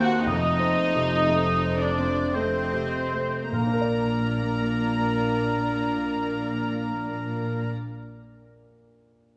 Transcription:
Already playing: D#2 A#3 C4 A#4 C5
0.02 F#4 F#5
0.25 F1 F2 A3 D#4 A4 D#5
0.60 C4
0.78 C5
0.96 C3
1.28 A3 C5
1.64 C5
1.79 D4 D5
1.99 C4
2.34 A3 C4 C5 D#5
2.74 C3
3.14 A3
3.51 A#1 A#2 A#3 D4 A#4 D5 A#5
3.60 A#3
3.67 D4
3.74 A#4
3.81 D5

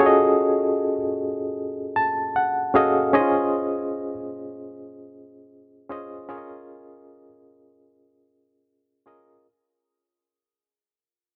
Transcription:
Already playing: C#4 F4 F#4
0.00 G#4 A4
0.06 D#5
1.96 A5
2.36 F#5
2.74 C#4 F#4 G#4 A4 D#5 F5
3.13 C#4 D#4 G#4 C5 D#5
3.20 F4
5.89 C#4 F4 G#4 C5 D#5
6.29 C#4 F4 G#4 A#4 C#5
6.38 D#5
9.06 C#4 F4 G#4 A#4 D#5

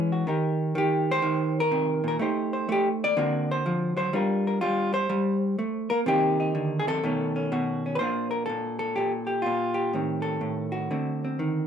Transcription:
Already playing: E3 G#3 C#4 G#4
0.12 F#4
0.27 D#3 D#4 G4 A#4
0.75 D#3 G4
1.11 C5
1.22 D#3
1.60 A#4
1.71 C3
2.04 A#2
2.08 A#4
2.19 A3 D#4 G4 C5
2.53 C5
2.69 A3 G4
3.04 D5
3.17 D3 A#3 C4 F#4
3.51 C5
3.66 F3
3.97 F#3 C5
4.13 G3 D4 F4 A#4
4.47 A#4
4.61 G3 F4
4.94 C5
5.10 G3
5.59 A3
5.90 A#3 A#4
6.06 C3 D#3 A#3 D#4 G4
6.40 D#4
6.55 D3
6.79 G#4
6.87 C3 A4
7.04 B2 D#3 A3 C#4
7.36 C#4
7.52 B2 F#4
7.86 C#4
7.95 B4 C5
8.01 A#2 A#3 D4 F4
8.31 A#4
8.46 A#2 A4
8.79 A4
8.96 A#2 G4
9.27 G4
9.42 F4
9.46 A#2
9.74 G4
9.93 A2 D#3 C4
10.22 A4
10.41 A2
10.72 F#4
10.91 D3 A3 C4
11.25 C4
11.39 D#3

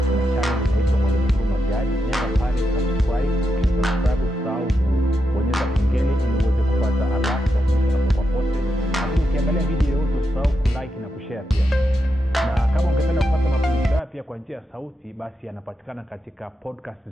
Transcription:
Already playing: C2 G3 C4 E4 B4, downlifter
0.02 closed hi-hat
0.23 open hi-hat
0.44 clap, closed hi-hat
0.66 C2, kick, closed hi-hat
0.87 C2, closed hi-hat
1.08 closed hi-hat
1.29 F1 F3 A4, kick, closed hi-hat
1.72 closed hi-hat
2.14 clap, closed hi-hat
2.36 F1, kick, closed hi-hat
2.57 closed hi-hat
2.79 closed hi-hat
3.00 F1, kick, closed hi-hat
3.42 closed hi-hat
3.64 F1, kick
3.85 clap, closed hi-hat
4.06 E1, kick, closed hi-hat
4.70 C2 G3 B4, kick, closed hi-hat
5.13 closed hi-hat
5.55 clap, closed hi-hat
5.76 C2, kick, closed hi-hat
5.98 closed hi-hat
6.19 closed hi-hat
6.40 C2, kick, closed hi-hat
6.83 closed hi-hat
7.25 clap, closed hi-hat
7.46 C2, kick, closed hi-hat
7.68 C2, closed hi-hat
7.89 closed hi-hat
8.10 F1 F3 C4 E4 A4, kick, closed hi-hat
8.53 closed hi-hat
8.95 clap, closed hi-hat
9.16 F1, kick, closed hi-hat
9.38 closed hi-hat
9.59 closed hi-hat
9.80 F1, kick, closed hi-hat
10.23 closed hi-hat
10.45 F1, kick
10.65 kick, crash
11.51 C2 G3 C4 E4 C5, kick, crash, impact
11.72 C5
11.93 closed hi-hat
12.36 E5, clap, closed hi-hat
12.57 C2 G5, kick, closed hi-hat
12.78 closed hi-hat
13.00 closed hi-hat
13.21 C2 G5, kick, closed hi-hat
13.64 F5, closed hi-hat
13.85 C2 E5, kick

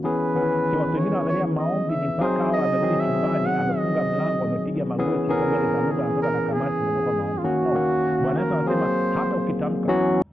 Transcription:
0.04 E3 B3 C#4 G#4 B4
0.35 D#3 B3 C#4 B4
0.42 E3
0.97 C#5
1.29 C#5
1.58 D#5
1.90 E5
2.20 F#3 C4 D#4 G#4 C5
2.53 D#5
2.82 D#3 F#3 C4 G#4
3.00 E5
3.46 F#5
3.77 D#5
4.98 E3 B3 C#4 G#4
5.29 E3 B3 C#4 G#4 A#4
5.91 G#4
6.22 A#4
6.53 G#4
7.38 F4
7.44 D#3 A#3 C#4 F#4
7.75 D#3 A#3 C#4 F#4
8.37 A#4
8.66 F#3 A#3 C4 G#4 C5
9.88 E3 F#3 B3 C#4 F#4

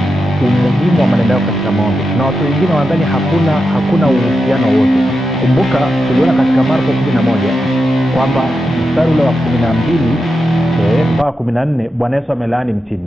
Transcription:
Already playing: G2 D3 G3
0.45 G2 D3 G3
0.96 G2 D3 G3
1.22 D3 G3
1.48 G2 D3 G3
1.99 G2 D3 G3
2.50 G2 D3 G3
3.01 G2 D3 G3
3.26 D3 G3
3.53 G2 D3 G3
4.04 C3 G3 C4
4.56 C3 G3 C4
5.09 C3 G3 C4
5.34 G3 C4
5.59 C3 G3 C4
6.11 C3 G3 C4
6.63 C3 G3 C4
7.14 C3 G3 C4
7.39 G3 C4
7.64 C3 G3 C4
8.16 E2 B2 E3
8.68 E2 B2 E3
9.19 E2 B2 E3
9.45 B2 E3
9.71 E2 B2 E3
10.22 E2 B2 E3
10.72 E2 B2 E3

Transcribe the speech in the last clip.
umuhimu wa maneno yao katika maombi. Kuna watu wengine wanadhani hakuna hakuna uhusiano wowote. Kumbuka tuliona katika marko kumi na moja kwamba mstari ule wa kumi na mbili e, mpaka kumi na nne bwana yesu amelaani mtini.